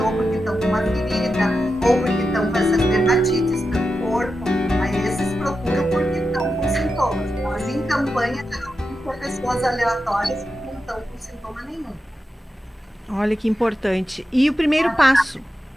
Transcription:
Already playing: upright bass F#2, nylon-string guitar F#2 E3 A3 C4, vibraphone A4
0.61 nylon-string guitar F#3 A3 D#4
0.86 upright bass B1, nylon-string guitar B2
1.10 nylon-string guitar F#3 A3 D#4
1.34 nylon-string guitar F#3 A3 D#4
1.39 vibraphone C4
1.82 upright bass E2, nylon-string guitar E3 G3 D4 F#4
1.86 vibraphone B3
2.06 nylon-string guitar G3 D4 F#4, vibraphone D4
2.54 nylon-string guitar G3 D4 F#4, vibraphone E4
2.77 upright bass B1, nylon-string guitar B2 G3 D4 F#4
2.82 vibraphone F#4
3.06 vibraphone F#4
3.30 vibraphone E4
3.53 vibraphone B3
3.73 upright bass E2, nylon-string guitar E3 G3 D4 F#4
4.46 nylon-string guitar G3 D4 F#4
4.69 upright bass B1, nylon-string guitar B2 G3 D4 F#4
4.93 nylon-string guitar G3 D4 F#4
5.18 nylon-string guitar G3 D4 F#4
5.65 upright bass E2, nylon-string guitar E3 G3 D4 F#4
5.71 vibraphone B4
5.91 nylon-string guitar G3 D4 F#4
6.40 vibraphone E5
6.62 upright bass B1, nylon-string guitar B2 G3 D4 F#4
6.86 upright bass B1, vibraphone D5
7.11 nylon-string guitar G3 D4 F#4
7.37 vibraphone C5
7.57 upright bass A1, nylon-string guitar A3 C4 G4
8.06 nylon-string guitar C4 G4 B4
8.54 upright bass E2, nylon-string guitar E3
8.78 upright bass E2, nylon-string guitar C4 G4 B4
9.25 nylon-string guitar G3 D4 F#4
9.50 upright bass E1, nylon-string guitar E3, vibraphone B4
10.23 nylon-string guitar G3 D4 F#4, vibraphone E5
10.46 upright bass B1, nylon-string guitar B2
10.71 upright bass B1, vibraphone D5
10.95 nylon-string guitar G3 D4 F#4
11.22 vibraphone E5
11.42 upright bass A1, nylon-string guitar A3 C4 G4 B4
12.15 nylon-string guitar C4 G4 B4
12.39 upright bass E2, nylon-string guitar E3
12.62 upright bass E2
12.87 nylon-string guitar C4 G4 B4

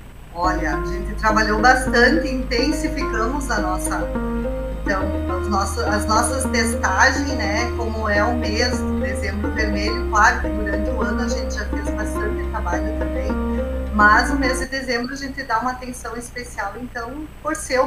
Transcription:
0.44 analog synth bass G#1, string quartet G#3, felt piano D#4
0.51 string quartet G#4
0.58 felt piano D#4
0.73 felt piano F4
0.85 string quartet D#5
1.09 string quartet C5
1.30 felt piano D#4
1.58 felt piano D#4
1.72 felt piano C4
1.87 felt piano A#3
2.16 felt piano C4
2.59 felt piano D4
2.72 felt piano D#4
2.86 felt piano D#4
3.01 felt piano F4
3.58 felt piano D#4
3.86 felt piano D#4
4.01 felt piano C4
4.15 felt piano A#3
4.44 felt piano C4
4.86 felt piano D4
5.00 analog synth bass D#2, string quartet D#3, felt piano D#4
5.14 felt piano D#4
5.29 felt piano F4
5.36 string quartet A#3 G4
5.87 felt piano D#4
6.15 felt piano D#4
6.30 felt piano C4
6.44 felt piano A#3
6.73 felt piano C4
7.16 felt piano D4
7.29 felt piano D#4
7.44 felt piano D#4
7.58 felt piano F4
8.15 felt piano D#4
8.44 felt piano D#4
8.59 felt piano C4
8.73 felt piano A#3
9.01 felt piano C4
9.44 felt piano D4
9.58 analog synth bass C2, string quartet C3, felt piano D#4
9.72 string quartet C4, felt piano D#4
9.87 felt piano F4
10.12 string quartet D5
10.44 felt piano D#4
10.73 felt piano D#4
10.87 felt piano C4
11.01 felt piano A#3
11.30 felt piano C4
11.73 felt piano D4
11.87 felt piano D#4
12.02 felt piano D#4
12.15 felt piano F4
12.72 felt piano D#4
13.01 felt piano D#4
13.15 felt piano C4
13.29 felt piano A#3
13.58 felt piano C4
14.01 felt piano D4
14.14 analog synth bass A#1, string quartet A#3, felt piano D4
14.30 felt piano D4, string quartet F4
14.36 string quartet C5
14.44 felt piano F4

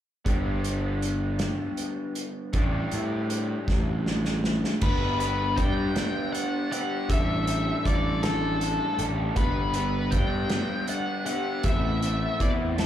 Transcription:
0.25 picked electric bass G1, clean electric guitar G2 D3 G3 B3 D4, kick, closed hi-hat
0.29 clean electric guitar G4
0.64 closed hi-hat
1.02 closed hi-hat
1.39 snare, closed hi-hat
1.77 closed hi-hat
2.15 closed hi-hat
2.53 picked electric bass A1, clean electric guitar A2 D3 G3 D4 G4, overdriven electric guitar A3, kick, closed hi-hat
2.91 picked electric bass A2, closed hi-hat
3.30 closed hi-hat
3.68 picked electric bass A1, kick, snare
4.06 snare
4.25 snare
4.44 snare
4.64 snare
4.81 picked electric bass G1, clean electric guitar G2 D3 G3 B3 D4 G4, lead electric guitar B4, kick, crash
5.19 clean electric guitar G3 B3 D4 G4, lead electric guitar B4, closed hi-hat
5.56 picked electric bass G2, clean electric guitar G3 B3, lead electric guitar G5, kick, closed hi-hat
5.61 clean electric guitar D4 G4
5.95 clean electric guitar G2 D3 G3 B3 D4 G4, snare, closed hi-hat
6.33 overdriven electric guitar D4, lead electric guitar F#5, closed hi-hat
6.70 clean electric guitar G3 B3 D4 G4, lead electric guitar F#5, closed hi-hat
7.09 picked electric bass A1, clean electric guitar A2 D3 G3 D4 A4, lead electric guitar E5, kick, closed hi-hat
7.47 overdriven electric guitar G3, clean electric guitar D4 A4, closed hi-hat
7.51 clean electric guitar G3
7.84 picked electric bass A1, clean electric guitar D3 G3 D4 A4, lead electric guitar D5, kick, closed hi-hat
8.22 clean electric guitar D3 G3 D4 A4, overdriven electric guitar A3, lead electric guitar A4, snare, closed hi-hat
8.27 clean electric guitar A2
8.61 overdriven electric guitar D4, closed hi-hat
8.98 picked electric bass A1, clean electric guitar D4 A4, overdriven electric guitar G4, closed hi-hat
9.03 clean electric guitar G3
9.35 picked electric bass G1, clean electric guitar G2 D3, overdriven electric guitar B3, lead electric guitar B4, kick, closed hi-hat
9.39 clean electric guitar G3 B3 D4 G4
9.74 clean electric guitar B3 D4 G4, lead electric guitar B4, closed hi-hat
9.78 clean electric guitar G3
10.11 picked electric bass G2, clean electric guitar G3 B3 D4, lead electric guitar G5, kick, closed hi-hat
10.15 clean electric guitar G4
10.49 clean electric guitar G2 D3 G3 B3 D4 G4, snare, closed hi-hat
10.87 overdriven electric guitar D4, lead electric guitar F#5, closed hi-hat
11.24 clean electric guitar B3 D4 G4, lead electric guitar F#5, closed hi-hat
11.28 clean electric guitar G3
11.63 picked electric bass A1, clean electric guitar A2 E3 B3 C4 E4, overdriven electric guitar A3, lead electric guitar E5, kick, closed hi-hat
12.02 overdriven electric guitar A3, clean electric guitar B3 C4 E4, closed hi-hat
12.39 picked electric bass E2, clean electric guitar E3 B3 C4, lead electric guitar D5, kick, closed hi-hat
12.44 clean electric guitar E4
12.76 clean electric guitar A2 E3 B3 C4 E4, lead electric guitar A4, snare, closed hi-hat

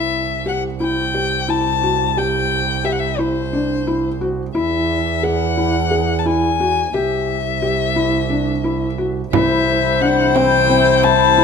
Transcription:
Already playing: double bass C2, felt piano E4, violin E5
0.46 felt piano G4, violin F#5
0.80 felt piano E4, violin G5
1.14 felt piano G4
1.48 felt piano E4, violin A5
1.83 felt piano F#4
2.17 felt piano G4, violin G5
2.84 felt piano G4, violin E5
2.92 violin F#5
2.99 violin E5
3.19 felt piano E4, violin C5
3.53 felt piano D4
3.87 felt piano E4
4.21 felt piano F#4
4.55 double bass E2, felt piano E4, violin E5
5.23 felt piano G#4, violin F#5
5.57 felt piano E4
5.91 felt piano G#4
6.19 violin A5
6.26 felt piano E4, violin G#5
6.60 felt piano F#4
6.94 double bass C2, felt piano G4, violin E5
7.62 felt piano G4
7.96 felt piano E4
8.30 felt piano D4
8.64 felt piano E4
8.98 felt piano F#4
9.33 double bass C2, string section C3 E3 E4, felt piano E4, clarinet C5, violin E5, frame drum
10.01 felt piano D4, violin F#5
10.35 felt piano C4, violin G5, frame drum
10.70 felt piano C4
11.03 violin A5, frame drum
11.38 felt piano E4

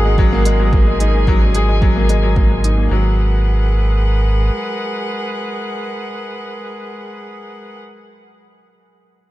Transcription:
Already playing: analog synth bass G#1, upright piano F#3 G#3 A#3 D#4 G#4, string quartet G#3 G#4 A#4 F#5
0.05 upright piano G#3
0.18 upright piano F#3, kick
0.32 upright piano A#3
0.45 upright piano G#3, closed hi-hat
0.60 upright piano F#3
0.72 upright piano A#3, string quartet G#5, kick
0.87 upright piano G#3
1.00 upright piano D#4, closed hi-hat
1.14 upright piano A#3
1.27 upright piano F#3, kick
1.42 upright piano F#3
1.55 upright piano G#4, closed hi-hat
1.69 upright piano G#3
1.82 upright piano F#3, kick
1.96 upright piano A#3
2.09 upright piano G#3, closed hi-hat
2.23 upright piano F#3
2.36 upright piano A#3, kick
2.50 upright piano G#3
2.64 upright piano D#4, closed hi-hat
2.77 upright piano A#3
2.91 analog synth bass G#1, upright piano F#3, string quartet G#3 G#4 A#4 B4 F#5

